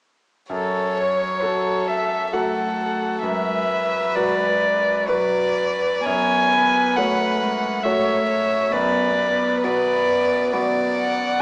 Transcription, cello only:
0, 0, Header, 1, 2, 480
1, 0, Start_track
1, 0, Key_signature, 3, "minor"
1, 0, Tempo, 913242
1, 269, Time_signature, 3, 2, 24, 8
1, 2668, Tempo, 975610
1, 3148, Tempo, 910470
1, 3628, Tempo, 887574
1, 6037, End_track
2, 0, Start_track
2, 0, Title_t, "Cello"
2, 0, Program_c, 0, 42
2, 268, Note_on_c, 0, 54, 36
2, 1223, Note_on_c, 0, 57, 33
2, 1231, Note_off_c, 0, 54, 0
2, 1696, Note_off_c, 0, 57, 0
2, 1699, Note_on_c, 0, 56, 33
2, 1938, Note_off_c, 0, 56, 0
2, 1942, Note_on_c, 0, 54, 30
2, 2180, Note_off_c, 0, 54, 0
2, 2187, Note_on_c, 0, 56, 37
2, 2668, Note_on_c, 0, 54, 37
2, 2675, Note_off_c, 0, 56, 0
2, 3145, Note_off_c, 0, 54, 0
2, 3148, Note_on_c, 0, 59, 37
2, 3634, Note_on_c, 0, 57, 42
2, 3642, Note_off_c, 0, 59, 0
2, 3867, Note_on_c, 0, 56, 40
2, 3875, Note_off_c, 0, 57, 0
2, 4106, Note_on_c, 0, 57, 36
2, 4114, Note_off_c, 0, 56, 0
2, 4582, Note_off_c, 0, 57, 0
2, 4585, Note_on_c, 0, 59, 44
2, 4824, Note_off_c, 0, 59, 0
2, 4826, Note_on_c, 0, 59, 40
2, 5555, Note_on_c, 0, 54, 46
2, 5563, Note_off_c, 0, 59, 0
2, 6029, Note_off_c, 0, 54, 0
2, 6037, End_track
0, 0, End_of_file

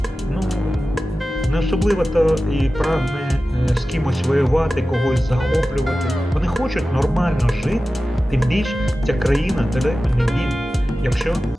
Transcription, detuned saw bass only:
0, 0, Header, 1, 2, 480
1, 0, Start_track
1, 0, Key_signature, -4, "minor"
1, 0, Tempo, 465116
1, 1488, Time_signature, 4, 2, 24, 8
1, 11923, End_track
2, 0, Start_track
2, 0, Title_t, "Detuned saw bass"
2, 0, Program_c, 0, 39
2, 52, Note_on_c, 0, 27, 84
2, 288, Note_on_c, 0, 32, 99
2, 303, Note_off_c, 0, 27, 0
2, 1236, Note_off_c, 0, 32, 0
2, 1395, Note_on_c, 0, 29, 91
2, 1963, Note_on_c, 0, 27, 88
2, 1979, Note_off_c, 0, 29, 0
2, 2208, Note_on_c, 0, 32, 95
2, 2224, Note_off_c, 0, 27, 0
2, 3156, Note_off_c, 0, 32, 0
2, 3407, Note_on_c, 0, 37, 96
2, 3888, Note_on_c, 0, 32, 83
2, 3903, Note_off_c, 0, 37, 0
2, 4124, Note_on_c, 0, 41, 94
2, 4140, Note_off_c, 0, 32, 0
2, 5074, Note_off_c, 0, 41, 0
2, 5235, Note_on_c, 0, 37, 92
2, 5803, Note_on_c, 0, 32, 86
2, 5818, Note_off_c, 0, 37, 0
2, 6043, Note_on_c, 0, 41, 95
2, 6059, Note_off_c, 0, 32, 0
2, 6763, Note_off_c, 0, 41, 0
2, 6769, Note_on_c, 0, 32, 78
2, 7008, Note_on_c, 0, 41, 102
2, 7024, Note_off_c, 0, 32, 0
2, 7153, Note_on_c, 0, 37, 98
2, 7168, Note_off_c, 0, 41, 0
2, 7236, Note_off_c, 0, 37, 0
2, 7243, Note_on_c, 0, 32, 89
2, 7731, Note_on_c, 0, 27, 83
2, 7747, Note_off_c, 0, 32, 0
2, 7966, Note_on_c, 0, 34, 97
2, 7981, Note_off_c, 0, 27, 0
2, 8915, Note_off_c, 0, 34, 0
2, 9074, Note_on_c, 0, 32, 92
2, 9648, Note_on_c, 0, 27, 89
2, 9664, Note_off_c, 0, 32, 0
2, 9887, Note_on_c, 0, 34, 101
2, 9902, Note_off_c, 0, 27, 0
2, 10836, Note_off_c, 0, 34, 0
2, 11085, Note_on_c, 0, 31, 91
2, 11555, Note_off_c, 0, 31, 0
2, 11570, Note_on_c, 0, 31, 84
2, 11807, Note_on_c, 0, 34, 100
2, 11823, Note_off_c, 0, 31, 0
2, 11923, Note_off_c, 0, 34, 0
2, 11923, End_track
0, 0, End_of_file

